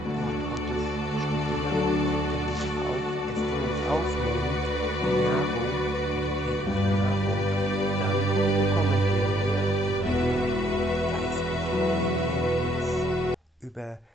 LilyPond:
<<
  \new Staff \with { instrumentName = "Violin section" } { \time 4/4 \key g \major \tempo 4 = 72 d''1 | d''1 | d''1 | e''1 | }
  \new Staff \with { instrumentName = "Violin section" } { \time 4/4 \key g \major a'1 | b'1 | b'1 | b'1 | }
  \new Staff \with { instrumentName = "Viola section" } { \time 4/4 \key g \major fis'1 | fis'1 | g'1 | fis'1 | }
  \new Staff \with { instrumentName = "Grand piano" } { \time 4/4 \key g \major d,2 <fis d' a'>2 | d,2 <fis d' b'>2 | g,2 <g d' b'>2 | e,2 <fis e' b'>2 | }
  \new Staff \with { instrumentName = "Cello section" } { \clef bass \time 4/4 \key g \major d,1 | d,1 | g,1 | e,1 | }
  \new Staff \with { instrumentName = "Double bass section" } { \clef bass \time 4/4 \key g \major d,1 | d,1 | g,,1 | e,,1 | }
>>